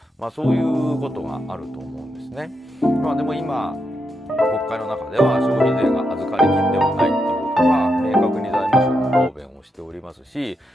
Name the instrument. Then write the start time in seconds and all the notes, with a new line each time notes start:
honky-tonk piano
0.44 C2 C3 A3
0.49 E4
2.82 F2 D3 A3 F4
4.29 D#5
4.39 A4 C5 E5
5.19 C2 G4 A#4 D5
5.60 G4 A#4 E5
5.81 A#3 C4 D4 E4
6.39 G1 G2 A#4 E5 G5
6.81 A#5
6.99 A#3 C4 D4 E4 D5 E5 A#5
7.57 F2 C5 D#5 A5
8.14 G3 A3 D#4 F4 G5
8.54 A5
8.73 C2 C5 D#5 G5
9.13 A4 C5 F5